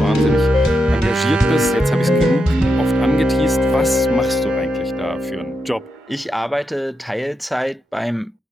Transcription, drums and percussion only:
0.05 snare soft
0.15 snare soft
0.15 ride medium
0.28 kick soft
0.65 kick soft
0.65 hi-hat pedal soft
0.65 ride medium
0.88 kick medium
1.02 kick soft
1.02 ride medium
1.40 kick soft
1.40 hi-hat pedal medium
1.40 ride medium
1.64 ride soft
1.93 mid tom medium
2.07 mid tom medium
2.20 snare medium
2.20 hi-hat pedal medium
2.46 kick medium
2.46 crash medium
2.62 kick medium
2.62 crash medium
2.88 cymbal swell soft

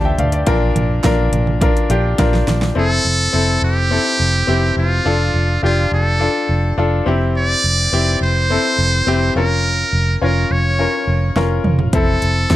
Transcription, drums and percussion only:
0.18 closed hi-hat medium
0.18 floor tom medium
0.32 closed hi-hat soft
0.47 kick loud
0.47 closed hi-hat medium
0.76 closed hi-hat medium
0.76 floor tom medium
1.03 kick loud
1.03 snare loud
1.03 clap medium
1.03 closed hi-hat medium
1.33 closed hi-hat medium
1.33 floor tom medium
1.47 floor tom medium
1.61 kick loud
1.61 closed hi-hat loud
1.77 closed hi-hat soft
1.90 closed hi-hat medium
2.18 kick loud
2.18 snare medium
2.18 clap medium
2.18 closed hi-hat loud
2.34 snare medium
2.48 snare medium
2.48 closed hi-hat medium
2.62 snare medium
11.36 snare medium
11.64 mid tom medium
11.79 floor tom medium
11.93 kick loud
11.93 closed hi-hat medium
12.22 closed hi-hat medium
12.50 kick loud
12.50 snare loud
12.50 closed hi-hat medium

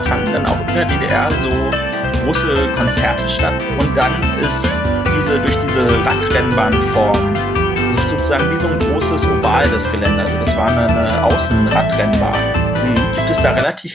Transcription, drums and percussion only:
0.05 kick loud
0.05 closed hi-hat medium
0.26 open hi-hat medium
0.47 kick loud
0.47 snare loud
0.47 closed hi-hat medium
0.69 open hi-hat medium
0.89 kick loud
0.89 closed hi-hat medium
1.10 open hi-hat medium
1.30 kick loud
1.30 snare loud
1.30 closed hi-hat medium
1.51 kick loud
1.51 open hi-hat medium
1.72 closed hi-hat medium
1.93 open hi-hat medium
2.14 kick loud
2.14 snare loud
2.14 closed hi-hat medium
2.35 open hi-hat medium
2.56 kick loud
2.56 closed hi-hat medium
2.76 open hi-hat medium
2.97 kick loud
2.97 snare loud
2.97 closed hi-hat medium
3.18 open hi-hat medium
3.39 kick loud
3.39 closed hi-hat medium
3.60 open hi-hat medium
3.80 kick loud
3.80 snare loud
3.80 closed hi-hat medium
4.02 open hi-hat medium
4.23 kick loud
4.23 closed hi-hat medium
4.44 open hi-hat medium
4.64 kick loud
4.64 snare loud
4.64 closed hi-hat medium
4.85 kick loud
4.85 open hi-hat medium
5.06 kick loud
5.06 closed hi-hat medium
5.06 crash medium
5.26 open hi-hat medium
5.47 kick loud
5.47 snare loud
5.47 closed hi-hat medium
5.69 open hi-hat medium
5.89 kick loud
5.89 closed hi-hat medium
6.10 open hi-hat medium
6.30 kick loud
6.30 snare loud
6.30 closed hi-hat medium
6.51 open hi-hat medium
6.72 kick loud
6.72 closed hi-hat medium
6.93 open hi-hat medium
7.14 kick loud
7.14 snare loud
7.14 closed hi-hat medium
7.36 open hi-hat medium
7.56 kick loud
7.56 closed hi-hat medium
7.77 open hi-hat medium
7.97 kick loud
7.97 snare loud
7.97 closed hi-hat medium
8.18 kick loud
8.18 open hi-hat medium
8.39 closed hi-hat medium
8.60 open hi-hat medium
8.81 kick loud
8.81 snare loud
8.81 closed hi-hat medium
9.02 open hi-hat medium
9.23 kick loud
9.23 closed hi-hat medium
9.44 open hi-hat medium
9.64 kick loud
9.64 snare loud
9.64 closed hi-hat medium
9.85 open hi-hat medium
10.06 kick loud
10.06 closed hi-hat medium
10.26 open hi-hat medium
10.47 kick loud
10.47 snare loud
10.47 closed hi-hat medium
10.69 open hi-hat medium
10.89 kick loud
10.89 closed hi-hat medium
11.10 open hi-hat medium
11.30 kick loud
11.30 snare loud
11.30 closed hi-hat medium
11.51 kick loud
11.51 open hi-hat medium
11.72 closed hi-hat medium
11.93 open hi-hat medium
12.13 kick loud
12.13 snare loud
12.13 closed hi-hat medium
12.35 open hi-hat medium
12.55 kick loud
12.55 closed hi-hat medium
12.76 open hi-hat medium
12.96 kick loud
12.96 snare loud
12.96 closed hi-hat medium
13.17 open hi-hat medium
13.38 kick loud
13.38 closed hi-hat medium
13.59 open hi-hat medium

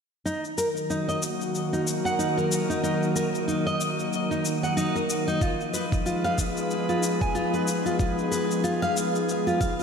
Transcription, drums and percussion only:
0.26 shaker soft
0.45 shaker soft
0.58 shaker medium
0.77 shaker soft
0.90 shaker soft
1.09 shaker soft
1.22 shaker medium
1.41 shaker soft
1.55 shaker soft
1.74 shaker soft
1.87 shaker medium
2.06 shaker soft
2.20 shaker soft
2.38 shaker soft
2.52 shaker medium
2.70 shaker soft
2.84 shaker soft
3.03 shaker soft
3.16 shaker medium
3.35 shaker soft
3.48 shaker soft
3.67 shaker soft
3.81 shaker medium
3.99 shaker soft
4.13 shaker soft
4.32 shaker soft
4.45 shaker medium
4.64 shaker soft
4.77 shaker soft
4.96 shaker soft
5.10 shaker medium
5.28 shaker soft
5.41 kick loud
5.41 shaker soft
5.61 shaker soft
5.74 shaker medium
5.92 kick medium
5.92 shaker soft
6.06 shaker soft
6.25 shaker soft
6.38 kick medium
6.38 shaker medium
6.57 shaker soft
6.71 shaker soft
6.89 shaker soft
7.03 shaker medium
7.21 kick loud
7.21 shaker soft
7.35 shaker soft
7.54 shaker soft
7.68 shaker medium
7.86 shaker soft
8.00 kick loud
8.00 shaker soft
8.19 shaker soft
8.32 shaker medium
8.51 shaker soft
8.65 shaker soft
8.83 shaker soft
8.97 shaker medium
9.15 shaker soft
9.29 shaker soft
9.48 shaker soft
9.61 kick loud
9.61 shaker medium

